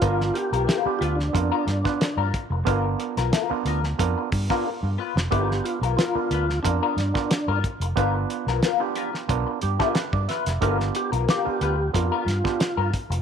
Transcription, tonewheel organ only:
\new Staff \with { instrumentName = "Tonewheel organ" } { \time 4/4 \key g \mixolydian \tempo 4 = 91 f'8 g'4 f'16 d'4.~ d'16 r8 | r1 | g'8 f'8 f'4 d'4. r8 | r1 |
ais'8 g'8 g'4 f'4. r8 | }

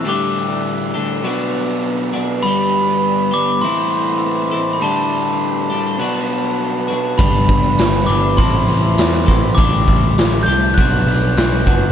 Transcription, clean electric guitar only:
\new Staff \with { instrumentName = "Clean electric guitar" } { \time 4/4 \key d \mixolydian \tempo 4 = 101 <a, d g d' g'>4. <a, d g d' g'>8 <b, fis b d' fis'>4. <b, fis b d' fis'>8 | <g, d g b d' g'>4. <g, d g b d' g'>8 <a, e c' e' a'>4. <a, e c' e' a'>8 | <a, d g d' g'>4. <a, d g d' g'>8 <b, fis b d' fis'>4. <b, fis b d' fis'>8 | <g, d g b d' g'>4. <g, d g b d' g'>8 <a, e c' e' a'>4. <a, e c' e' a'>8 |
<a, d g d' g'>4. <a, d g d' g'>8 <b, fis b d' fis'>4. <b, fis b d' fis'>8 | }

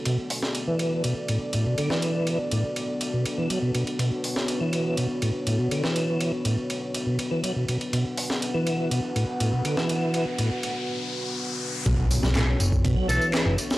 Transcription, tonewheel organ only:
\new Staff \with { instrumentName = "Tonewheel organ" } { \clef bass \time 4/4 \key b \minor \tempo 4 = 122 b,16 r4 e8. b,16 r16 a,16 r16 a,16 b,16 d16 e16~ | e8. r16 a,16 r4 b,16 r16 e16 fis16 b,16 b,16 r16 | b,16 r4 e8. b,16 r16 a,16 r16 a,16 b,16 d16 e16~ | e8. r16 a,16 r4 b,16 r16 e16 fis16 b,16 b,16 r16 |
b,16 r4 e8. b,16 r16 a,16 r16 a,16 b,16 d16 e16~ | e8. r16 a,16 r2 r8. | b,16 r8 fis16 a,16 r8. b,16 fis16 e4 r8 | }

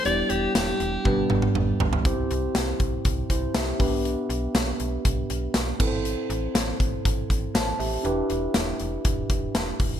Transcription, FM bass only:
\new Staff \with { instrumentName = "FM bass" } { \clef bass \time 4/4 \key c \major \tempo 4 = 120 e,,8 e,,8 e,,8 e,,8 g,,8 g,,8 g,,8 g,,8 | c,8 c,8 c,8 b,,8 c,8 c,8 c,8 b,,8~ | b,,8 b,,8 b,,8 b,,8 b,,8 b,,8 b,,8 a,,8~ | a,,8 a,,8 a,,8 a,,8 a,,8 a,,8 a,,8 a,,8 |
e,,8 e,,8 e,,8 f,,8 e,,8 e,,8 e,,8 e,,8 | }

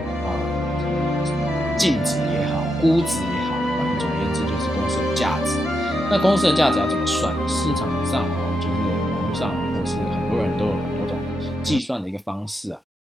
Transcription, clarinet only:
\new Staff \with { instrumentName = "Clarinet" } { \time 4/4 \key c \minor \tempo 4 = 61 f'4. e'8 d'8. r16 b'4 | bes'8 c''4 d''16 f''16 ees''4. c''8 | d''8 c''4 bes'8 aes'4 r4 | }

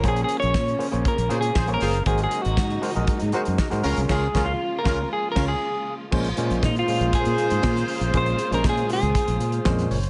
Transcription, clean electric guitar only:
\new Staff \with { instrumentName = "Clean electric guitar" } { \time 4/4 \key bes \minor \tempo 4 = 118 \tuplet 3/2 { aes'8 aes'8 des''8~ } des''8 r8 \tuplet 3/2 { bes'4 aes'8~ aes'8 bes'4 } | \tuplet 3/2 { aes'8 aes'8 ges'8~ } ges'8 r2 r8 | \tuplet 3/2 { aes'4 f'8~ f'8 bes'4 aes'8 bes'8 aes'8~ } aes'8 r8 | r4 ees'16 f'8. aes'2 |
c''8. bes'16 aes'8 aes'2 r8 | }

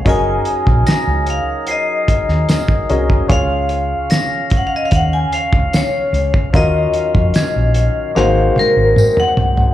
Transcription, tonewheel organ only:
\new Staff \with { instrumentName = "Tonewheel organ" } { \time 4/4 \key des \major \tempo 4 = 74 << { bes'1 | f''1 | ges1 | } \\ { <ges ees' aes'>1 | <des des'>1 | <ees des'>2 <aes c'>2 | } >> }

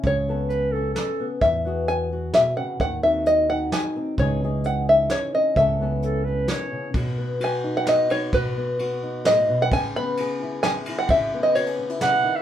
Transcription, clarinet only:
\new Staff \with { instrumentName = "Clarinet" } { \time 3/4 \key b \mixolydian \tempo 4 = 130 r4 b'8 a'8 a'8. r16 | r2. | r2. | r2. |
r4 a'8 b'8 cis''4 | r2. | r2. | r2. |
r2 fis''8. e''16 | }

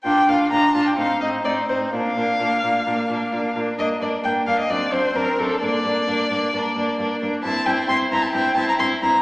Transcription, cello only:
\new Staff \with { instrumentName = "Cello" } { \clef bass \time 4/4 \key g \minor \tempo 4 = 131 bes,8 bes,8 bes,8 bes,8 a,8 a,8 a,8 a,8 | bes,8 bes,8 bes,8 bes,8 bes,8 bes,8 bes,8 bes,8 | g,8 g,8 g,8 g,8 fis,8 fis,8 fis,8 fis,8 | g,8 g,8 g,8 g,8 g,8 g,8 g,8 g,8 |
\key c \mixolydian g,8 g,8 g,8 g,8 g,8 g,8 g,8 g,8 | }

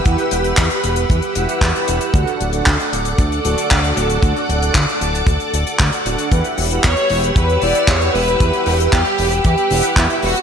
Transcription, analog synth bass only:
\new Staff \with { instrumentName = "Analog synth bass" } { \clef bass \time 4/4 \key e \minor \tempo 4 = 115 e,8 e,,8 e,8 e,,8 e,8 e,,8 e,8 e,,8 | d,8 d,,8 d,8 d,,8 d,8 d,,8 d,8 d,,8 | d,8 d,,8 d,8 d,,8 d,8 d,,8 d,8 d,,8 | e,8 e,,8 e,8 e,,8 e,8 e,,8 e,8 e,,8 |
e,8 e,,8 e,8 e,,8 e,8 e,,8 e,8 e,,8 | }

